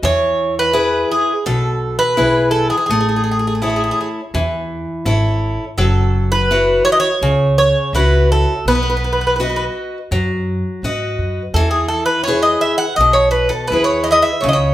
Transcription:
0.03 upright bass E2, steel-string acoustic guitar E3, bouzouki C#5
0.59 bouzouki B4
0.73 steel-string acoustic guitar E4 G#4 B4
1.12 bouzouki G#4
1.46 upright bass B1, steel-string acoustic guitar B2, bouzouki A4
1.99 bouzouki B4
2.17 upright bass B1, steel-string acoustic guitar E4 G#4 B4
2.51 bouzouki A4
2.70 bouzouki G#4
2.77 bouzouki G#4
2.86 upright bass A1, bouzouki G#4
2.90 steel-string acoustic guitar A3, bouzouki G#4
3.01 bouzouki G#4
3.09 bouzouki G#4
3.16 bouzouki G#4
3.24 bouzouki G#4
3.31 bouzouki G#4
3.39 bouzouki G#4
3.47 bouzouki G#4
3.55 bouzouki G#4
3.62 steel-string acoustic guitar E4 A4 C#5, bouzouki G#4
3.70 bouzouki G#4
3.76 bouzouki G#4
3.84 bouzouki G#4
3.91 bouzouki G#4
4.01 bouzouki G#4
4.34 upright bass E2, steel-string acoustic guitar E3
5.05 upright bass G#1, steel-string acoustic guitar E4 A4 C#5
5.78 upright bass F#1, steel-string acoustic guitar F#3, bouzouki A4
6.32 bouzouki B4
6.51 steel-string acoustic guitar E4 F#4 C#5
6.85 bouzouki C#5
6.92 bouzouki D#5
7.00 bouzouki C#5
7.21 upright bass C#2, steel-string acoustic guitar C#3
7.58 bouzouki C#5
7.93 upright bass C#2, steel-string acoustic guitar E4 F#4 C#5, bouzouki B4
8.32 bouzouki A4
8.65 upright bass B1, steel-string acoustic guitar B3, bouzouki B4
8.75 bouzouki B4
8.83 bouzouki B4
8.90 bouzouki B4
8.97 bouzouki B4
9.04 bouzouki B4
9.13 bouzouki B4
9.21 bouzouki B4
9.27 bouzouki B4
9.40 steel-string acoustic guitar F#4 B4 D#5, bouzouki B4
9.50 bouzouki B4
9.56 bouzouki B4
10.11 upright bass F#2, steel-string acoustic guitar F#3
10.83 upright bass G#2, steel-string acoustic guitar F#4 B4 D#5
11.18 upright bass F#2
11.54 upright bass E2, steel-string acoustic guitar E3, bouzouki A4
11.71 bouzouki G#4
11.88 bouzouki A4
12.06 bouzouki B4
12.24 steel-string acoustic guitar E4, bouzouki C#5
12.28 steel-string acoustic guitar G#4 B4
12.43 bouzouki D#5
12.61 bouzouki E5
12.78 bouzouki F#5
12.96 upright bass B1, bouzouki D#5
13.01 steel-string acoustic guitar B2
13.13 bouzouki C#5
13.31 bouzouki B4
13.49 bouzouki A4
13.67 upright bass D#2, bouzouki B4
13.72 steel-string acoustic guitar E4 G#4 B4
13.84 bouzouki C#5
14.04 bouzouki D#5
14.11 bouzouki D#5 E5
14.22 bouzouki E5
14.41 upright bass C#2, steel-string acoustic guitar C#3, bouzouki C#5
14.49 bouzouki D#5
14.53 bouzouki C#5

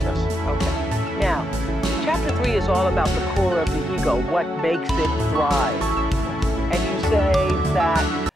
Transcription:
Already playing: analog synth pad E4
0.00 analog synth bass A1, analog synth pad C#3 E3 A3, analog polysynth C#4 E4 A4
0.15 analog synth bass A1, synth pluck E3
0.30 synth pluck A3, closed hi-hat
0.45 analog synth bass A1, synth pluck E4
0.60 analog synth bass A1, synth pluck C#5, snare, closed hi-hat, mid tom
0.76 synth pluck E5
0.91 analog synth bass A2, synth pluck A5, closed hi-hat
1.07 synth pluck E6
1.22 analog synth bass A1, synth pluck C#3, kick, closed hi-hat
1.37 synth pluck E3
1.53 analog synth bass A1, synth pluck A3, closed hi-hat
1.68 analog synth bass A1, synth pluck E4
1.83 analog synth bass A1, synth pluck C#5, snare, closed hi-hat
1.99 synth pluck E5
2.14 analog synth bass A1, synth pluck A5, closed hi-hat
2.29 synth pluck E6, mid tom
2.44 analog synth bass F#1, analog synth pad C#3 F#3 F#4, synth pluck C#3, analog polysynth C#4 F#4 A4, kick, closed hi-hat
2.60 analog synth bass F#1, synth pluck F#3
2.75 synth pluck A3, closed hi-hat
2.90 analog synth bass F#1, synth pluck F#4
3.05 analog synth bass F#1, synth pluck C#5, snare, closed hi-hat, mid tom
3.21 synth pluck F#5
3.36 analog synth bass F#2, synth pluck A5, kick, closed hi-hat
3.52 synth pluck F#6
3.67 analog synth bass F#1, synth pluck C#3, kick, closed hi-hat
3.82 synth pluck F#3
3.98 analog synth bass F#1, synth pluck A3, closed hi-hat
4.13 analog synth bass F#1, synth pluck F#4
4.28 synth pluck C#5
4.43 synth pluck F#5
4.59 synth pluck A5
4.74 synth pluck F#6
4.89 analog synth bass A1, analog synth pad C#3 E3 A3 E4, synth pluck C#3, analog polysynth C#4 E4 A4, synth bell B5, kick, crash
5.05 synth pluck E3, mid tom
5.20 analog synth bass A2, synth pluck A3, closed hi-hat
5.35 synth pluck E4, synth bell C#6
5.50 analog synth bass A1, synth pluck C#5, synth bell E6, snare, closed hi-hat
5.66 synth pluck E5
5.81 analog synth bass A1, synth pluck A5, synth bell C#6, closed hi-hat
5.96 analog synth bass A1, synth pluck E6
6.12 analog synth bass A1, synth pluck C#3, kick, closed hi-hat
6.27 synth pluck E3
6.42 analog synth bass A1, synth pluck A3, kick, closed hi-hat
6.58 analog synth bass A1, synth pluck E4
6.73 analog synth bass A1, synth pluck C#5, snare, closed hi-hat
6.88 synth pluck E5
7.03 analog synth bass D2, analog synth pad D3 F#3, analog polysynth D4 F#4 A4, synth pluck A5, closed hi-hat, mid tom
7.19 synth pluck E6
7.34 synth pluck D3, synth bell D6, kick, closed hi-hat
7.50 synth pluck F#3, mid tom
7.64 analog synth bass D3, synth pluck A3, closed hi-hat
7.80 synth pluck E4, synth bell E6
7.95 analog synth bass D2, synth pluck D5, synth bell F#6, snare, closed hi-hat
8.11 synth pluck F#5
8.26 analog synth bass D2, synth pluck A5, closed hi-hat

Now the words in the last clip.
Yes. Okay. Now, chapter three is all about the core of the ego, what makes it thrive. Yes. And you say that